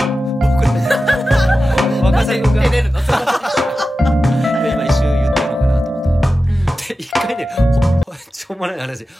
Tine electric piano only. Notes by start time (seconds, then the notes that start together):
Already playing: C#3 G#3 C4 C5 F5 G#5
0.41 F5
0.86 D#5
1.31 C#5
1.75 C#3 G#3 C4 C5
3.48 D5
3.54 C5
3.99 E3 A3 A#3 D4 F5
4.44 E5
4.89 D5
5.27 D5
5.33 C5
7.13 F5
7.57 C3 D#3 A#3 C#5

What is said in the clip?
僕なんですよ。若狭君が。照れるの？いや今一瞬言っていいのかなと思ったけど、ん。で一回ねほほ しょうもない話。